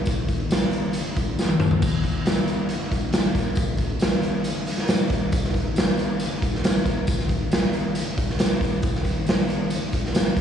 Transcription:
0.06 kick, closed hi-hat, tambourine
0.28 kick, closed hi-hat, tambourine
0.51 snare, closed hi-hat, tambourine
0.71 closed hi-hat, tambourine
0.93 closed hi-hat, tambourine
1.16 kick, closed hi-hat, tambourine
1.39 snare, tambourine
1.49 high tom
1.60 mid tom, tambourine
1.71 floor tom
1.82 kick, crash, tambourine
2.04 kick, closed hi-hat, tambourine
2.26 snare, closed hi-hat, tambourine
2.48 closed hi-hat, tambourine
2.69 closed hi-hat, tambourine
2.92 kick, closed hi-hat, tambourine
3.13 snare, closed hi-hat, tambourine
3.35 kick, snare, closed hi-hat, tambourine
3.55 kick, closed hi-hat, tambourine
3.77 kick, closed hi-hat, tambourine
4.00 snare, closed hi-hat, tambourine
4.22 closed hi-hat, tambourine
4.44 closed hi-hat, tambourine
4.66 closed hi-hat, tambourine
4.78 snare
4.88 snare, closed hi-hat, tambourine
5.10 kick, snare, closed hi-hat, tambourine
5.32 kick, closed hi-hat, tambourine
5.45 snare
5.54 kick, closed hi-hat, tambourine
5.76 snare, closed hi-hat, tambourine
5.97 closed hi-hat, tambourine
6.20 closed hi-hat, tambourine
6.42 kick, closed hi-hat, tambourine
6.55 snare
6.64 snare, closed hi-hat, tambourine
6.86 kick, snare, closed hi-hat, tambourine
7.07 kick, closed hi-hat, tambourine
7.20 snare
7.29 kick, closed hi-hat, tambourine
7.51 snare, closed hi-hat, tambourine
7.73 closed hi-hat, tambourine
7.95 closed hi-hat, tambourine
8.18 kick, closed hi-hat, tambourine
8.30 snare
8.39 snare, closed hi-hat, tambourine
8.61 kick, snare, open hi-hat, tambourine
8.82 kick, closed hi-hat, tambourine
8.95 snare
9.04 kick, closed hi-hat, tambourine
9.26 snare, closed hi-hat, tambourine
9.49 closed hi-hat, tambourine
9.70 closed hi-hat, tambourine
9.93 kick, closed hi-hat, tambourine
10.05 snare
10.15 snare, closed hi-hat, tambourine
10.37 kick, closed hi-hat, tambourine

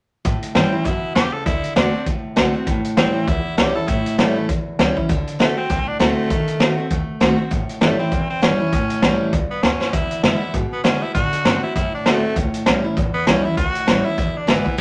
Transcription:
0.25 A2, kick, closed hi-hat
0.43 muted upright bass stroke, closed hi-hat
0.55 G2 E3 G3 C4 C#4 E4, snare, closed hi-hat
0.72 C#4 E4, muted upright bass stroke
0.85 F#2 B2 E4, kick, closed hi-hat
1.04 muted upright bass stroke
1.15 E2 C#3 G4, snare, closed hi-hat
1.33 A4, muted upright bass stroke
1.46 D2 D3 E4, kick, closed hi-hat
1.64 closed hi-hat
1.76 E2 D3 A3 C4 D4 F#4, snare, closed hi-hat
1.94 C4 F#4, muted upright bass stroke
2.06 F#2 A2, kick, closed hi-hat
2.36 B1 D3 A3 C4 F#4, snare, closed hi-hat
2.54 C4 F#4
2.67 A1 A2, kick, closed hi-hat
2.85 closed hi-hat
2.97 D2 E3 G3 C4 C#4 E4, snare, closed hi-hat
3.14 C#4 E4
3.28 C#2 E2 E4, kick, closed hi-hat
3.45 muted upright bass stroke
3.57 B1 E3 G3 C#4 E4 G4, snare, closed hi-hat
3.75 C#4 E4 A4
3.88 A1 A2 E4, kick, closed hi-hat
4.06 closed hi-hat
4.18 G1 E3 G3 A3 C#4 E4, snare, closed hi-hat
4.35 C#4 E4, muted upright bass stroke
4.49 B1 E2, kick, closed hi-hat
4.79 C#2 E3 G3 C#4 E4, snare, closed hi-hat
4.96 C#4 E4, muted upright bass stroke, kick
5.09 D2 D3, kick, closed hi-hat
5.27 muted upright bass stroke, closed hi-hat
5.39 B1 D3 A3 C4 F#4, snare, closed hi-hat
5.56 C4 F#4, muted upright bass stroke
5.69 C2 A2, kick, closed hi-hat
5.87 D4, muted upright bass stroke
5.99 D2 D3 A3 C4 F#4, snare, closed hi-hat
6.18 muted upright bass stroke
6.30 D#3, kick, closed hi-hat
6.48 muted upright bass stroke, closed hi-hat
6.60 F2 D#3 A3 C4 F#4, snare, closed hi-hat
6.78 C4 F#4, muted upright bass stroke
6.90 D#2 A3, kick, closed hi-hat
7.08 muted upright bass stroke
7.20 C2 D#3 A3 C4 F#4, snare, closed hi-hat
7.38 C4 F#4
7.51 A1 A2, kick, closed hi-hat
7.69 muted upright bass stroke, closed hi-hat
7.81 G1 E3 G3 A3 C#4 E4, snare, closed hi-hat
7.99 C4 C#4 E4, muted upright bass stroke
8.11 F#1 E2, kick, closed hi-hat
8.30 C4, muted upright bass stroke
8.42 G1 E3 G3 C#4 E4, snare, closed hi-hat
8.59 C#4 E4, muted upright bass stroke
8.73 A1 A2, kick, closed hi-hat
8.90 closed hi-hat
9.02 B1 E3 G3 C#4 E4, snare, closed hi-hat
9.33 C#2 G2, kick, closed hi-hat
9.50 B3, muted upright bass stroke
9.63 D2 F#2 C#4, snare, closed hi-hat
9.80 muted upright bass stroke, snare
9.93 E2 E4, kick, closed hi-hat
10.11 closed hi-hat
10.23 F#2 D3 G#3 B3 E4, snare, closed hi-hat
10.41 B3 E4
10.54 G#2 B2, kick, closed hi-hat
10.72 B3, muted upright bass stroke
10.84 B2 D3 G#3 B3 C#4 E4, snare, closed hi-hat
11.02 B3 E4, muted upright bass stroke
11.14 A2 D3 F#4, kick, closed hi-hat
11.33 closed hi-hat
11.45 G2 D3 A3 C4 F#4, snare, closed hi-hat
11.63 C4 E4 F#4
11.76 F#2 A2 E4, kick, closed hi-hat
11.94 D4, muted upright bass stroke
12.06 D2 D3 A3 C4 F#4, snare, closed hi-hat
12.24 C4 F#4, muted upright bass stroke
12.36 C#2 A2, kick, closed hi-hat
12.54 muted upright bass stroke, closed hi-hat
12.66 B1 E3 G3 C#4 E4, snare, closed hi-hat
12.84 C#4 E4, muted upright bass stroke
12.97 A1 E2, kick, closed hi-hat
13.14 B3
13.27 B1 E3 G3 C#4 E4, snare, closed hi-hat
13.44 C#4 E4
13.57 C#2 A2 F#4, kick, closed hi-hat
13.75 closed hi-hat
13.86 A1 E3 G3 C#4 E4, snare, closed hi-hat
14.05 C#4 E4
14.17 E1 E2 E4, kick, closed hi-hat
14.35 D4, muted upright bass stroke
14.47 G#1 D3 E3 G#3 B3 E4, snare, closed hi-hat
14.65 B3 E4, muted upright bass stroke, kick

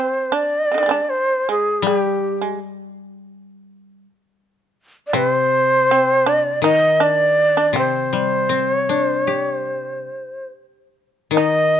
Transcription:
Already playing: C4 C5
0.32 D4 D5
0.71 C3 D3
0.78 D#3
0.83 G3 G#3
0.89 C4 D4
1.05 D5
1.10 C5
1.49 G#3 G#4
1.82 G3
1.87 G3 G4
2.42 G#3
5.07 D5
5.13 C3 C4 B4
5.28 C5
5.91 C4
6.26 D4 D5
6.62 D#3 D#4 D#5
7.00 D4 D5
7.57 D4
7.73 C3 C4
7.79 C5
8.13 G3
8.49 C4
8.74 C#5
8.89 D4
9.00 C5
9.27 G4 C#5
9.54 C5
11.31 D#3 D#5
11.37 D#4

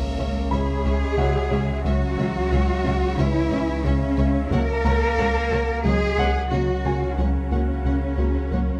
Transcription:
Already playing: C#2 G#3 A#3 C#4 A#4 C#5 E5 B6, impact
0.18 C#2 C#4 C#5 E5
0.51 C#2 C#3 G#3 C#4 G#4 C#5 E5 B5
0.84 C#2 C#4 C#5 E5
1.17 C#2 C#3 G#3 C#4 F#4 C#5 E5 F#5
1.51 C#2 C#3 G#3 C#4 C#5 E5
1.84 C#2 C#3 F#3 C#4 F#4 C#5 E5
2.18 C#2 E3 C#4 C#5 E5
2.51 C#2 C#4 C#5 E5
2.84 C#2 C#4 C#5 E5
3.18 C#2 C#3 E3 C#4 E4 C#5 E5
3.51 C#2 C#4 C#5 E5
3.84 C#2 C#3 G#3 C#4 C#5 E5
4.17 C#2 C#3 G#3 C#4 C#5 E5
4.51 C#2 F#3 A#3 C#4 A#4 C#5 F#5
4.84 C#2 A#3 C#5 F#5 A#5
5.18 C#2 A#3 C#5 F#5
5.51 C#2 A#3 F#4 C#5 F#5
5.84 C#2 F#3 G#3 A#3 G#4 C#5 F#5
6.17 C#2 A#3 C#5 F#5
6.51 C#2 C#3 F#3 A#3 C#4 F#4 C#5 F#5
6.84 C#2 C#3 A#3 C#4 C#5 F#5 G#5
7.18 C#2 C#3 F#3 A#3 C#4 C#5 F#5
7.51 C#2 A#3 F#4 C#5 F#5
7.84 C#2 A#3 C#5 F#5
8.18 C#2 A#3 F#4 C#5 F#5
8.51 C#2 F#3 A#3 C#5 F#5

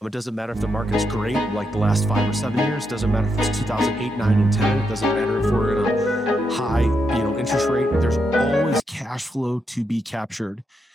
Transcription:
0.51 G#1 G#2
0.92 B3 D#4 G#4
1.34 B3 D#4 G#4
1.75 G#1 G#2
2.15 B3 D#4 G#4
2.57 B3 D#4 G#4
2.98 G#1 G#2
3.38 B3 D#4 G#4
3.78 B3 D#4 G#4
4.20 G#1 G#2
4.61 C#4 D#4 G4
5.01 C#4 D#4 G4
5.43 G#1 G#2 G#3 B3 G#4
5.52 F#4
5.59 G#4
5.85 B3 A#4 D#5 G#5
6.06 B4
6.27 B3 G#4 D#5 G#5
6.38 E4
6.59 F#4
6.69 C#2 C#4 E4
7.10 C#4 E5 G#5
7.50 C#4 G#4 E5 G#5
7.91 D#2 G3 A#3 A#4
8.34 A#3 B4 D#5 G5
8.53 C#5
8.73 A#3 A#4 D#5 G5

